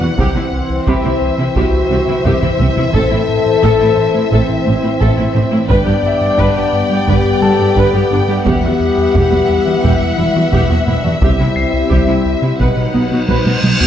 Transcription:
Already playing: analog synth pad F#3 E4 B4 D5, violin section B4 F#5, grand piano E5
0.01 cello section E2, analog synth bass E3, viola section F#4
0.18 analog synth bass C2, double bass section C2, cello section C3, analog synth pad E3 C5 E5, trombone section E3 C4, french horn section C4, viola section G4, violin section C5, taiko
0.35 analog synth bass C3, cello section C3, viola section E4
0.52 analog synth bass C2
0.69 analog synth bass C2
0.87 analog synth bass C2, double bass section C2, cello section C3, viola section G4, violin section E5, grand piano B5, taiko
1.04 analog synth bass C2, cello section C3, viola section E4
1.21 analog synth bass C2
1.38 analog synth bass C3, cello section C3, viola section E4
1.55 analog synth bass C2, double bass section C2, cello section C3, french horn section F#4, viola section G4, taiko
1.72 analog synth bass C2
1.90 double bass section C2, analog synth bass C3, cello section C3, viola section C4
2.07 analog synth bass C3, cello section C3, viola section E4
2.24 analog synth bass C2, double bass section C2, cello section C3, french horn section E4, viola section G4, taiko low-mid
2.42 analog synth bass C2, cello section C3, viola section E4, taiko low-mid
2.59 analog synth bass C2, double bass section C2, cello section C3, viola section C4, taiko mid
2.76 analog synth bass C3, cello section C3, viola section E4, taiko low
2.93 double bass section A1, analog synth bass A2, cello section A2, analog synth pad E4, viola section A4, french horn section A4, taiko
3.11 cello section A2, analog synth bass A3, viola section E4
3.28 analog synth bass A2
3.46 analog synth bass A2
3.63 double bass section A1, analog synth bass A2, cello section A2, viola section A4, taiko
3.80 analog synth bass A2, cello section A2, viola section E4
3.97 analog synth bass A2
4.14 cello section A2, analog synth bass A3, viola section E4
4.31 double bass section A1, analog synth bass A2, cello section A2, french horn section C4, viola section A4, taiko
4.49 analog synth bass A2
4.66 double bass section A1, cello section A2, analog synth bass A3, viola section C4
4.83 cello section A2, analog synth bass A3, viola section E4
5.00 double bass section A1, analog synth bass A2, cello section A2, viola section A4, taiko
5.18 analog synth bass A2, cello section A2, viola section E4
5.34 double bass section A1, analog synth bass A2, cello section A2, viola section C4
5.51 cello section A2, analog synth bass A3, viola section E4
5.69 double bass section G1, analog synth bass G2, cello section G2, analog synth pad G3 B3 B4 D5, trombone section G3 B3, french horn section D4, viola section B4, violin section D5 G5, taiko
5.86 cello section G2, analog synth bass G3, viola section G4
6.03 analog synth bass G2, grand piano E5
6.21 analog synth bass G2
6.38 double bass section G1, analog synth bass G2, cello section G2, viola section B4, taiko
6.56 analog synth bass G2, cello section G2, viola section G4
6.73 analog synth bass G2
6.90 cello section G2, analog synth bass G3, viola section G4
7.07 double bass section G1, analog synth bass G2, cello section G2, french horn section G4, viola section B4, taiko
7.25 analog synth bass G2
7.42 double bass section G1, cello section G2, analog synth bass G3, viola section D4, grand piano A4 A5
7.59 cello section G2, analog synth bass G3, viola section G4
7.77 double bass section G1, analog synth bass G2, cello section G2, viola section B4, taiko
7.94 analog synth bass G2, cello section G2, viola section G4
8.11 double bass section G1, analog synth bass G2, cello section G2, viola section D4
8.29 cello section G2, analog synth bass G3, viola section G4
8.46 double bass section E1, cello section E2, analog synth bass E2, trombone section E3, analog synth pad G3 E5, viola section G4, french horn section G4, violin section E5 F#5, taiko
8.63 cello section E2, analog synth bass E3, viola section F#4
8.81 analog synth bass E2
8.98 analog synth bass E2
9.15 double bass section E1, analog synth bass E2, cello section E2, viola section G4, taiko
9.32 cello section E2, analog synth bass E2, viola section F#4
9.49 analog synth bass E2
9.66 cello section E2, analog synth bass E3, viola section F#4
9.83 double bass section E1, cello section E2, analog synth bass E2, french horn section E4, viola section G4, taiko
10.01 analog synth bass E2
10.18 double bass section E1, cello section E2, analog synth bass E3, viola section E4
10.35 cello section E2, analog synth bass E3, viola section F#4
10.53 double bass section E1, analog synth bass E2, cello section E2, french horn section B3, viola section G4, taiko
10.70 cello section E2, analog synth bass E2, viola section F#4
10.76 french horn section C4
10.87 double bass section E1, analog synth bass E2, cello section E2, viola section E4
10.99 french horn section D4
11.05 cello section E2, analog synth bass E3, viola section F#4
11.21 analog synth bass C2, double bass section C2, cello section C3, trombone section G3 C4, analog synth pad G3 C4 G4, french horn section E4, viola section G4, violin section E5, taiko, reverse cymbal
11.39 analog synth bass C3, cello section C3, viola section E4
11.56 analog synth bass C2, grand piano C7
11.73 analog synth bass C2
11.90 analog synth bass C2, double bass section C2, cello section C3, viola section G4, taiko
12.08 analog synth bass C2, cello section C3, viola section E4
12.25 analog synth bass C2
12.42 analog synth bass C3, cello section C3, viola section E4
12.59 double bass section B1, cello section B2, analog synth bass B2, trombone section F#3 D#4, analog synth pad F#3 D#4 D#5 F#5, french horn section D#4, viola section B4, violin section B4 F#5, taiko
12.77 analog synth bass B2
12.94 double bass section B1, cello section B2, analog synth bass B3, viola section D#4
13.11 cello section B2, analog synth bass B3, viola section F#4
13.28 double bass section B1, cello section B2, analog synth bass B2, french horn section C3, viola section B4, violin section C5, taiko high
13.46 cello section B2, analog synth bass B2, viola section F#4, taiko high
13.63 double bass section B1, cello section B2, analog synth bass B2, viola section D#4, taiko high
13.80 cello section B2, analog synth bass B3, viola section F#4, taiko low

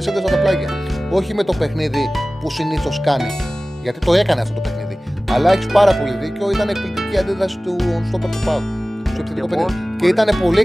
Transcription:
Already playing: steel-string acoustic guitar G2 D3 B3 F4 G4
0.07 resonator guitar played with a steel bar E5
0.28 upright bass D2, steel-string acoustic guitar D2 D3 C4 D4, resonator guitar played with a steel bar D5, kick
0.32 steel-string acoustic guitar F#4
0.48 resonator guitar played with a steel bar B4
0.68 steel-string acoustic guitar F#4, resonator guitar played with a steel bar A4
0.90 steel-string acoustic guitar D2, kick
1.52 upright bass A1, steel-string acoustic guitar D2, kick
1.94 steel-string acoustic guitar D4, resonator guitar played with a steel bar A5
2.15 steel-string acoustic guitar D2, resonator guitar played with a steel bar B5, kick
2.57 resonator guitar played with a steel bar A5
2.77 upright bass D2, steel-string acoustic guitar D2 D4, kick
3.19 steel-string acoustic guitar E4, resonator guitar played with a steel bar F#5
3.29 steel-string acoustic guitar F#4
3.40 steel-string acoustic guitar D2, kick
4.02 upright bass A1, steel-string acoustic guitar D2, kick
4.45 steel-string acoustic guitar D4
4.65 steel-string acoustic guitar D2, kick
5.07 upright bass F#1
5.17 upright bass A1
5.28 upright bass A1, steel-string acoustic guitar A2 C#4, resonator guitar played with a steel bar F#4, kick
5.49 resonator guitar played with a steel bar A4
5.69 steel-string acoustic guitar G4, resonator guitar played with a steel bar B4
5.90 steel-string acoustic guitar A2, resonator guitar played with a steel bar E5, kick
6.53 upright bass E2, steel-string acoustic guitar A2, resonator guitar played with a steel bar A4, kick
6.75 resonator guitar played with a steel bar B4
6.97 steel-string acoustic guitar C#4, resonator guitar played with a steel bar A4
7.17 steel-string acoustic guitar A2, kick
7.80 upright bass A1, steel-string acoustic guitar A2 C#4, kick
8.22 steel-string acoustic guitar E4
8.33 steel-string acoustic guitar G4
8.42 steel-string acoustic guitar A2, kick
9.06 upright bass E2, steel-string acoustic guitar A2, kick
9.49 steel-string acoustic guitar C#4
9.69 steel-string acoustic guitar A2, kick
10.32 upright bass A1, steel-string acoustic guitar A2 C#4, resonator guitar played with a steel bar F#4, kick
10.54 resonator guitar played with a steel bar A4

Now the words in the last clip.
σέντε στα τα πλάγια. Όχι με το παιχνίδι που συνήθως κάνει. Γιατί το έκανε αυτό το παιχνίδι. Αλλά έχεις πάρα πολύ δίκιο. Ήταν εκπληκτική αντίδραση του στόπερ του Πάουκ. Ναι, Στο επιθετικό και παιχνίδι. όσες Και ήταν φορές πολύ η-